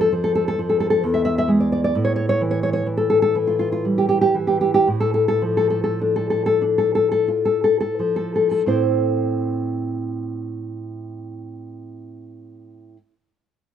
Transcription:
0.00 0.99 F2 soft
0.00 0.11 F3 soft
0.00 0.12 A4 medium
0.12 0.58 F3 soft
0.24 0.34 A4 medium
0.35 0.46 A4 medium
0.48 0.58 A4 medium
0.59 1.04 F3 soft
0.69 0.79 A4 medium
0.80 0.89 A4 medium
0.90 1.02 A4 medium
1.04 1.92 E2 soft
1.14 1.24 E5 medium
1.25 1.37 E5 medium
1.38 1.49 E5 medium
1.48 1.94 G#3 soft
1.60 1.71 D5 medium
1.72 1.83 D5 medium
1.84 1.95 D5 medium
1.95 4.83 A2 soft
2.05 2.15 C#5 medium
2.16 2.28 C#5 medium
2.29 2.41 C#5 medium
2.41 2.85 E3 soft
2.51 2.62 C#5 medium
2.63 2.72 C#5 medium
2.73 2.86 C#5 medium
2.86 3.34 E3 soft
2.97 3.09 A4 medium
3.10 3.21 A4 medium
3.22 3.35 A4 medium
3.35 4.33 E3 soft
3.47 3.58 F4 soft
3.59 3.71 F4 medium
3.72 3.84 F4 medium
3.85 4.87 G3 soft
3.98 4.07 G4 medium
4.09 4.20 G4 medium
4.21 4.34 G4 medium
4.34 4.87 E3 soft
4.47 4.60 G4 medium
4.61 4.73 G4 medium
4.74 4.87 G4 medium
4.87 8.64 A2 soft
5.00 5.13 A4 medium
5.14 5.27 A4 medium
5.28 5.42 A4 medium
5.42 7.27 F3 soft
5.57 5.69 A4 medium
5.70 5.83 A4 medium
5.84 5.99 A4 medium
6.01 6.60 D4 soft
6.16 6.29 A4 medium
6.30 6.45 A4 medium
6.46 6.61 A4 medium
6.62 8.67 D4 soft
6.78 6.94 A4 medium
6.95 7.10 A4 medium
7.12 7.28 A4 medium
7.28 8.67 F4 soft
7.45 7.62 A4 soft
7.64 7.79 A4 medium
7.81 7.98 A4 medium
7.99 8.66 F3 soft
8.16 8.33 A4 soft
8.36 8.50 A4 soft
8.51 8.66 A4 soft
8.66 12.96 A2 soft
8.66 12.96 C4 soft
8.66 12.97 E4 soft
8.66 12.97 A4 soft
8.66 12.98 C5 soft

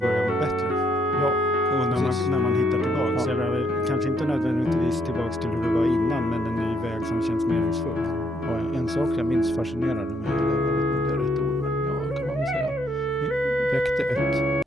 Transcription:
0.00 1.94 F#2 soft
0.00 1.11 A3 soft
0.00 0.26 C#4 soft
0.00 0.27 F#4 soft
0.00 0.31 B4 medium
0.28 0.68 C#4 soft
0.28 0.68 F#4 soft
0.28 0.72 A4 medium
0.69 1.52 C#4 soft
0.69 1.11 F#4 soft
0.69 1.96 G#4 medium
1.12 2.00 A3 soft
1.12 1.52 F#4 soft
1.53 1.99 C#4 soft
1.53 4.69 F#4 soft
1.95 4.69 F#2 soft
1.95 2.83 F#4 medium
2.38 3.67 G#3 soft
2.38 2.78 D#4 soft
2.79 3.23 C4 soft
2.79 3.25 D#4 soft
2.79 3.26 A4 medium
3.24 4.16 C4 soft
3.24 3.68 D#4 soft
3.24 4.17 G#4 soft
3.69 5.13 G#3 soft
3.69 4.16 D#4 soft
4.17 4.69 C4 soft
4.17 4.69 D#4 soft
4.17 4.65 D#4 soft
4.65 7.48 E2 soft
4.65 9.77 E4 soft
5.14 6.56 G#3 soft
5.14 5.61 E4 soft
5.62 6.08 C#4 soft
5.62 6.09 E4 soft
6.10 7.00 C#4 soft
6.10 6.56 E4 soft
6.57 7.95 G#3 soft
6.57 7.01 E4 soft
7.02 8.41 C#4 soft
7.02 7.95 E4 soft
7.49 10.29 E2 soft
7.95 9.32 G#3 soft
7.95 8.41 E4 soft
8.42 8.86 C#4 soft
8.42 8.86 E4 soft
8.87 9.80 C#4 soft
8.87 9.34 E4 soft
9.34 10.23 G#3 soft
9.34 9.81 E4 soft
9.82 10.25 C#4 soft
9.82 10.25 E4 soft
10.24 14.16 C#2 soft
10.24 14.14 G#3 soft
10.24 14.16 C#4 soft
10.28 14.16 E4 soft
10.28 11.19 G#4 medium
11.18 11.59 F#4 medium
11.62 12.00 G#4 medium
11.99 12.12 A4 soft
12.11 12.24 C#5 soft
12.23 12.30 B4 soft
12.29 12.37 C#5 soft
12.36 12.44 D#5 soft
12.42 12.49 E5 soft
12.48 12.55 F#5 soft
12.53 12.62 E5 soft
12.61 12.69 D#5 soft
12.68 12.79 C#5 soft
12.78 12.88 B4 soft
12.87 13.32 A4 medium
13.31 14.18 B4 medium
14.16 14.62 C#2 soft
14.16 14.62 G#3 soft
14.16 14.62 C#4 soft
14.16 14.62 E4 soft
14.16 14.62 C#5 medium

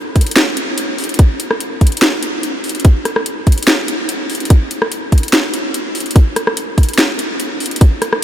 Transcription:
0.16 kick medium
0.16 closed hi-hat medium
0.21 closed hi-hat medium
0.27 closed hi-hat medium
0.31 closed hi-hat medium
0.36 snare loud
0.36 closed hi-hat medium
0.57 closed hi-hat medium
0.78 closed hi-hat medium
0.98 open hi-hat medium
1.04 closed hi-hat medium
1.09 closed hi-hat medium
1.14 closed hi-hat medium
1.19 kick loud
1.19 closed hi-hat medium
1.40 closed hi-hat medium
1.51 cross-stick medium
1.60 closed hi-hat medium
1.81 kick medium
1.81 closed hi-hat soft
1.87 closed hi-hat medium
1.92 closed hi-hat medium
1.97 closed hi-hat medium
2.02 snare loud
2.02 closed hi-hat medium
2.23 closed hi-hat medium
2.43 closed hi-hat medium
2.64 open hi-hat medium
2.69 closed hi-hat medium
2.75 closed hi-hat soft
2.80 closed hi-hat medium
2.85 kick loud
2.85 closed hi-hat medium
3.05 cross-stick medium
3.05 closed hi-hat medium
3.16 cross-stick medium
3.26 closed hi-hat medium
3.47 kick medium
3.47 closed hi-hat soft
3.52 closed hi-hat medium
3.58 closed hi-hat soft
3.63 closed hi-hat medium
3.67 snare loud
3.67 closed hi-hat medium
3.88 closed hi-hat medium
4.09 closed hi-hat medium
4.30 open hi-hat medium
4.35 closed hi-hat medium
4.40 closed hi-hat soft
4.45 closed hi-hat medium
4.50 kick loud
4.50 closed hi-hat medium
4.71 closed hi-hat medium
4.82 cross-stick medium
4.92 closed hi-hat medium
5.12 kick medium
5.12 closed hi-hat soft
5.18 closed hi-hat medium
5.23 closed hi-hat soft
5.28 closed hi-hat medium
5.33 snare loud
5.33 closed hi-hat medium
5.54 closed hi-hat medium
5.74 closed hi-hat medium
5.95 open hi-hat medium
6.00 closed hi-hat medium
6.06 closed hi-hat soft
6.11 closed hi-hat medium
6.16 kick loud
6.16 closed hi-hat medium
6.36 cross-stick medium
6.36 closed hi-hat medium
6.47 cross-stick medium
6.57 closed hi-hat medium
6.78 kick medium
6.78 closed hi-hat soft
6.83 closed hi-hat medium
6.89 closed hi-hat soft
6.93 closed hi-hat medium
6.98 snare loud
6.98 closed hi-hat medium
7.19 closed hi-hat medium
7.40 closed hi-hat medium
7.60 open hi-hat medium
7.66 closed hi-hat medium
7.71 closed hi-hat soft
7.76 closed hi-hat medium
7.81 kick loud
7.81 closed hi-hat medium
8.02 cross-stick medium
8.02 closed hi-hat medium
8.13 cross-stick medium

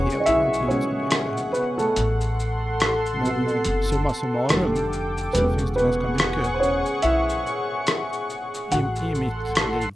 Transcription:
0.00 0.69 C#3 soft
0.00 0.69 F#3 soft
0.00 0.70 G#3 medium
0.00 1.55 B3 medium
0.00 0.19 C#4 medium
0.00 1.92 G#4 medium
0.00 1.98 G#4 medium
0.00 1.52 B4 loud
0.00 0.18 C#5 medium
0.00 4.45 F#5 medium
0.00 1.92 C#6 medium
0.10 shaker soft
0.20 0.26 D#5 medium
0.26 0.67 B1 medium
0.26 0.37 E4 medium
0.26 0.35 E5 loud
0.26 closed hi-hat medium
0.26 shaker medium
0.54 shaker soft
0.68 1.07 C#3 soft
0.68 1.07 F#3 soft
0.68 1.07 G#3 soft
0.68 1.50 C#4 medium
0.68 1.55 C#5 medium
0.68 shaker soft
1.10 cross-stick loud
1.10 closed hi-hat medium
1.10 shaker medium
1.37 shaker soft
1.52 1.77 B3 medium
1.52 1.78 B4 medium
1.52 shaker soft
1.78 3.44 A3 medium
1.78 3.43 A4 medium
1.78 shaker soft
1.95 3.43 A1 loud
1.95 5.30 A4 medium
1.95 4.46 C6 medium
1.95 closed hi-hat medium
1.95 shaker medium
2.21 shaker soft
2.40 shaker soft
2.80 cross-stick loud
2.80 closed hi-hat medium
2.80 shaker medium
3.06 shaker soft
3.23 3.81 C3 medium
3.23 3.82 F#3 soft
3.23 3.82 B3 medium
3.23 shaker soft
3.48 shaker soft
3.64 4.05 F#1 medium
3.64 closed hi-hat medium
3.64 shaker medium
3.92 shaker medium
4.09 shaker soft
4.49 5.30 F1 loud
4.49 5.08 D3 medium
4.49 5.08 G3 medium
4.49 5.09 A3 medium
4.49 5.32 G5 medium
4.49 5.32 D6 medium
4.49 cross-stick loud
4.49 closed hi-hat medium
4.49 shaker medium
4.75 shaker soft
4.93 shaker soft
5.18 shaker soft
5.33 6.82 E1 loud
5.33 6.57 C#3 soft
5.33 6.57 F#3 soft
5.33 6.57 G#3 medium
5.33 5.45 B3 medium
5.33 8.68 G#4 medium
5.33 5.43 B4 medium
5.33 8.68 F#5 medium
5.33 8.68 C#6 medium
5.33 closed hi-hat medium
5.33 shaker medium
5.59 shaker soft
5.76 6.51 B3 medium
5.76 6.50 B4 medium
5.76 shaker soft
6.18 cross-stick loud
6.18 closed hi-hat medium
6.18 shaker medium
6.44 shaker soft
6.54 6.60 C5 medium
6.60 6.71 C#4 medium
6.60 6.70 C#5 medium
6.60 shaker soft
6.86 shaker soft
7.02 7.43 B1 medium
7.02 8.68 E4 medium
7.02 8.77 E5 loud
7.02 closed hi-hat medium
7.02 shaker medium
7.30 shaker medium
7.47 shaker soft
7.87 cross-stick loud
7.87 closed hi-hat medium
7.87 shaker medium
8.13 shaker soft
8.30 shaker soft
8.55 shaker soft
8.71 9.90 A1 medium
8.71 9.90 F#4 medium
8.71 9.90 A4 medium
8.71 9.90 F#5 medium
8.71 9.90 C6 medium
8.71 closed hi-hat medium
8.71 shaker medium
8.96 shaker soft
9.15 shaker soft
9.55 cross-stick loud
9.55 closed hi-hat medium
9.55 shaker medium
9.81 shaker soft

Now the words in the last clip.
helt har jag inte lyckats Mm. undvika det heller. Men eh, summa summarum så finns det ganska mycket i, i mitt liv